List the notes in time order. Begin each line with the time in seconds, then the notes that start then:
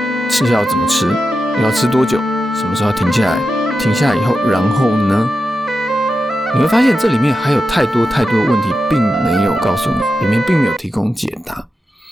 Already playing: D3 A3 B3 B4 D5 E5
0.41 D3 A3 B3 B4 D5
0.45 B4
0.66 C4 C5
0.89 D5
1.09 E4 E5
1.31 D4 D5
1.53 B4
1.75 A3 A4
3.03 B3 B4 D5
3.10 C5
3.16 B3 B4
3.27 C4 C5
3.45 D4 E4 D5
3.49 D5
3.66 E5
3.70 B3 B4
4.10 C5 D5
4.15 C4 C5
4.20 D4
4.26 C4
4.35 D4 D5
5.67 D3 A3 B4
5.88 C5
6.09 D5
6.30 E5
6.46 D5 F#5
6.53 D5
6.68 E5
6.73 B4
6.95 A4
7.61 A4
8.24 B4 D5
8.48 C5 D5
8.70 D5
8.93 E5
9.14 F5
9.20 F5
9.25 F5
9.33 E5 F#5
9.37 E5
9.56 D5
9.99 C5
10.21 B4
10.65 C5